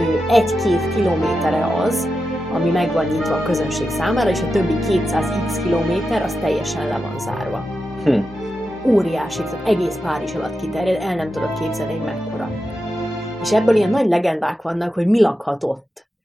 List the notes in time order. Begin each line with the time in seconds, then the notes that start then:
Already playing: F1 F2 A3 C4 A4 C5 A5 C6
0.01 B4 B5
0.18 C4 A4 C5 A5
0.52 C4 G4 A4 C5 G5
0.87 C4 A4 C5
1.20 F2 F4 A4 C5 F5 A5
1.38 D4 D5
1.54 C4 E4 A4 C5 E5
1.71 D4 D5
1.87 C4 A4 C5
2.21 C4 A4 C5
2.53 C4 D4 A4 C5 D5
2.87 C4 A4 C5
3.02 G#2
3.07 G#3
3.11 D#4
3.16 G#1 G#2 A#3 A#4 D#5 G#5
3.20 A#3 D#4 A#4 G#5
3.53 G#3 G#4 A#4
3.86 G#3 G#4 A#4
4.19 G#3 D#4 G4 A#4 G5
4.52 G#3 F4 G#4 A#4 F5
4.86 G#3 G#4 A#4
5.19 G#2 D#4 A#4 D#5 G#5
5.56 G#3 G#4 A#4
5.90 G#3 G#4 A#4 G#5
6.25 G#3 G#4 A#4 G5
6.58 G#3 F4 G#4 A#4 F5 G#5
6.94 G#3 A#4 A#5
7.13 C3
7.17 G3
7.22 D#4
7.26 C2 C5 G5
7.30 C2 G3 D#4 G4 C5 D#5 G5
7.65 G3 D#4 C5
7.99 G3 D#4 C5
8.34 G3 D#4 A4 C5 A5
8.67 G3 D#4 G4 C5 G5
9.02 G3 D#4 C5
9.35 C2 F4 C5 D#5 F5 G5
9.69 G3 D#4 C5
10.03 G3 D#4 C5 D#5
10.36 G3 D#4 C5
10.69 G3 D#4 C5
11.01 G3 D#4 C5
11.18 A2
11.22 A3
11.27 C4
11.31 E4 C5 E5
11.35 A1 A3 C4 C5 A5
11.68 A3 C4 C5
12.01 A3 C4 D4 C5 D5
12.34 A3 C4 C5
12.51 E4 E5
12.68 A3 C4 F4 C5 F5
13.04 A3 C4 C5
13.38 A1 F4 C5 F5 A5
13.77 A3 C4 C5